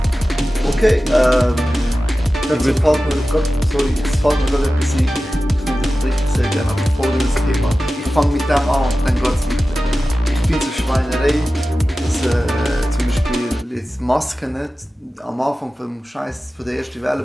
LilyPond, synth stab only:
\new Staff \with { instrumentName = "Synth stab" } { \time 4/4 \key d \phrygian \tempo 4 = 176 <ees' bes' ees''>8 r2. r8 | r8 <d' a' d''>16 r2 <d' a' d''>4~ <d' a' d''>16~ | <d' a' d''>8 <d' a' d''>16 r2. r16 | r8 <g' d'' g''>16 r2 <g' d'' g''>4~ <g' d'' g''>16~ |
<g' d'' g''>8 <g' d'' g''>16 r2 <g' d'' g''>16 r4 | r8 <d' a' d''>16 r2 <d' a' d''>4~ <d' a' d''>16~ | <d' a' d''>8 <d' a' d''>16 r2. r16 | r8 <ees' bes' ees''>16 r2 <ees' bes' ees''>4~ <ees' bes' ees''>16~ |
<ees' bes' ees''>8 <ees' bes' ees''>16 r2. r16 | r8 <d' a' d''>16 r2 <d' a' d''>4~ <d' a' d''>16 | }